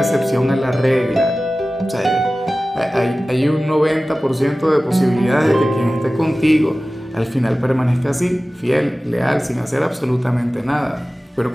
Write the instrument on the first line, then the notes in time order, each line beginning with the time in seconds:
steel-string acoustic guitar
Already playing: E3 G3 G4 E5
0.06 B4
0.49 G3
0.73 D5
0.93 B4
1.14 E3 E5
1.36 B4
1.59 G4
1.80 G3
2.05 F#5
2.25 B4
2.47 E3 G5
2.94 G4
3.18 G3
3.42 D5
3.89 E3 D5
4.15 D5
4.40 G4
4.64 G3
4.90 F#3
5.16 G3
5.42 A2 E4 G4
5.48 C5 G5
5.54 C6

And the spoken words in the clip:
excepción a la regla. O sea, hay, hay un 90% de posibilidades de que quien esté contigo al final permanezca así, fiel, leal, sin hacer absolutamente nada. Pero